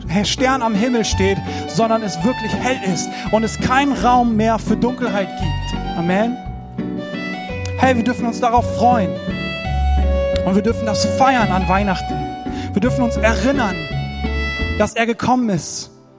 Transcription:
<<
  \new Staff \with { instrumentName = "Violin" } { \time 3/4 \key b \minor \tempo 4 = 169 r4. d''8 e''8 fis''8 | a''8 g''8 fis''8 d''8 d''8 fis''8 | a''4 g''4 fis''4 | e''4 d''4 d''8. r16 |
r4. d''8 e''32 d''32 e''16 fis''8 | ais''8 ais''8 fis''16 g''8. fis''8. r16 | r4. d''8 e''8 fis''8 | b'2~ b'8 r8 |
\key fis \minor cis''4. d''8 e''4 | fis''4 cis''4. r8 | cis''4. e''32 fis''32 e''16 fis''8 gis''8 | fis''2~ fis''8 r8 |
cis''4. d''8 e''4 | fis''4 e''4. r8 | }
  \new Staff \with { instrumentName = "Hollow-body jazz guitar" } { \time 3/4 \key b \minor r4 <b cis' d' a'>8 r8 <b cis' d' a'>8 r8 | r4 <b cis' d' a'>8 r8 <b cis' d' a'>8 r8 | r4 <g b d' fis'>8 r8 <g b d' fis'>8 r8 | r4 <g b d' fis'>8 r8 <g b d' fis'>8 r8 |
r4 <fis b d' fis'>8 r8 <fis b d' fis'>8 r8 | r4 <fis ais cis' e'>8 r8 <fis ais cis' e'>8 r8 | r4 <fis a b d'>8 r8 <fis a b d'>8 r8 | r4 <fis a b d'>8 r8 <fis a b d'>8 r8 |
\key fis \minor r4 <fis a cis' e'>8 r8 <fis a cis' e'>8 r8 | r4 <fis gis cis' fis'>8 r8 <fis gis cis' fis'>8 r8 | r4 <gis a cis' fis'>8 r8 <gis a cis' fis'>8 r8 | r4 <b cis' d' fis'>8 r8 <b cis' d' fis'>8 r8 |
r4 <gis cis' fis' gis'>8 r8 <gis cis' fis' gis'>8 r8 | r4 <a cis' e' a'>8 r8 <a cis' e' a'>8 r8 | }
  \new Staff \with { instrumentName = "Upright bass" } { \clef bass \time 3/4 \key b \minor b,,2 r4 | fis,2 r4 | g,,2 r4 | d,2 a,,8 g,,8 |
fis,,2 r4 | fis,,2 r4 | b,,2 r4 | fis,2 r4 |
\key fis \minor fis,2 d,4 | cis,2 eis,4 | fis,2 cis,4 | b,,2 fis,4 |
cis,2 gis,,4 | cis,2 e,4 | }
>>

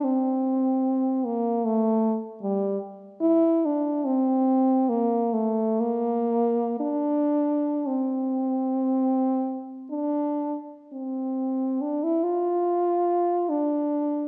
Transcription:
\new Staff \with { instrumentName = "French horn" } { \time 4/4 \key c \mixolydian \tempo 4 = 71 c'4. bes8 a8. r16 g8 r8 | e'8 d'8 c'4 bes8 a8 bes4 | d'4 c'2 d'8. r16 | c'4 d'16 e'16 f'4. d'4 | }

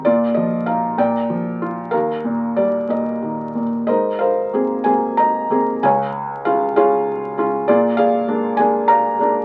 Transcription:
<<
  \new Staff \with { instrumentName = "Felt piano" } { \time 6/8 \key ees \major \tempo 4. = 64 << { d''8 ees''8 f''8 g''4. | f''4 d''8 ees''4 r8 | \key aes \major ees''8 f''4 aes''8 bes''4 | aes''4 f''8 f''4 r8 |
d''8 f''4 aes''8 bes''4 | } \\ { f'4. d''4. | bes'4. r4. | <bes' c''>8 <bes' c''>4. ees''4 | <des'' f''>4. <aes' des''>4. |
<f' aes'>8 <aes' d''>4. <d'' f''>4 | } >> }
  \new Staff \with { instrumentName = "Felt piano" } { \time 6/8 \key ees \major bes,8 f8 ees'8 bes,8 f8 f'8 | ees,8 bes,8 g8 bes,8 ees8 bes,8 | \key aes \major aes,4 <bes c' aes'>8 <bes c' aes'>4 <bes c' aes'>8 | des,4 <aes des' f'>8 <aes des' f'>4 <aes des' f'>8 |
bes,4 <aes bes d'>8 <aes bes d'>4 <aes bes d'>8 | }
>>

